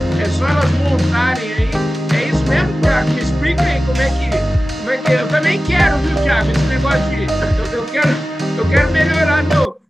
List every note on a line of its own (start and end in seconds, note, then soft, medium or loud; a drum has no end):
0.00 0.22 F2 medium
0.00 1.73 D#3 medium
0.00 1.73 G#3 medium
0.00 1.74 C4 medium
0.00 2.82 D#4 medium
0.00 2.49 F4 medium
0.00 0.58 C5 medium
0.12 snare medium
0.25 0.45 F2 loud
0.25 ride medium
0.48 1.34 F2 loud
0.48 snare medium
0.61 snare loud
0.61 ride medium
0.86 snare soft
0.99 snare medium
0.99 ride medium
1.35 ride medium
1.58 kick loud
1.72 2.27 D#3 medium
1.72 2.27 G#3 medium
1.72 2.27 C4 medium
1.72 2.28 G4 loud
1.72 ride medium
1.95 ride soft
2.09 snare loud
2.09 ride medium
2.32 2.46 C2 medium
2.32 2.43 D#3 medium
2.32 2.44 G#3 medium
2.32 2.44 C4 medium
2.32 2.45 D#4 medium
2.46 2.67 C2 medium
2.46 2.65 D#3 medium
2.46 2.65 G#3 medium
2.46 2.65 C4 medium
2.46 2.66 F4 medium
2.46 ride medium
2.82 5.39 D#3 medium
2.82 5.40 G3 medium
2.82 5.40 C4 medium
2.82 9.65 D#4 medium
2.82 3.60 D#5 medium
2.82 kick loud
2.82 ride medium
2.87 5.41 G4 medium
3.07 snare medium
3.21 3.41 C2 loud
3.21 ride medium
3.44 4.30 C2 medium
3.58 4.34 F5 medium
3.58 snare loud
3.58 ride medium
3.95 open hi-hat medium
4.32 4.52 G1 loud
4.32 5.03 D#5 medium
4.32 ride medium
4.54 kick loud
4.69 ride medium
5.05 5.82 D#5 loud
5.05 snare loud
5.05 ride medium
5.30 snare medium
5.43 5.76 D#3 medium
5.43 5.77 G3 medium
5.43 5.77 C4 medium
5.43 5.78 G4 medium
5.43 ride medium
5.65 6.15 C2 medium
5.65 ride soft
5.79 8.35 D#3 medium
5.79 8.36 G3 medium
5.79 8.37 C4 medium
5.79 6.18 G5 loud
5.79 kick loud
5.79 ride medium
5.84 8.38 G4 medium
6.04 snare soft
6.16 6.37 C2 medium
6.16 6.93 D5 loud
6.16 ride medium
6.41 7.26 C2 medium
6.41 snare medium
6.54 snare loud
6.54 ride medium
6.78 snare soft
6.91 7.26 D#5 medium
6.91 snare medium
6.91 ride medium
7.28 7.48 G1 loud
7.28 8.35 D#5 medium
7.28 ride medium
7.51 kick loud
7.65 ride medium
7.88 ride soft
8.02 snare loud
8.02 ride medium
8.39 8.73 D#3 medium
8.39 8.73 G3 medium
8.39 8.74 C4 medium
8.39 8.74 G4 medium
8.39 ride medium
8.63 9.11 F2 medium
8.75 9.65 D#3 medium
8.75 9.65 G#3 medium
8.75 9.65 C4 medium
8.75 9.53 C5 loud
8.75 kick loud
8.75 ride medium
8.80 9.65 F4 medium
9.01 snare medium
9.14 9.33 F2 loud
9.14 ride medium
9.36 9.65 F2 loud
9.50 9.65 D5 loud
9.50 snare loud
9.50 ride medium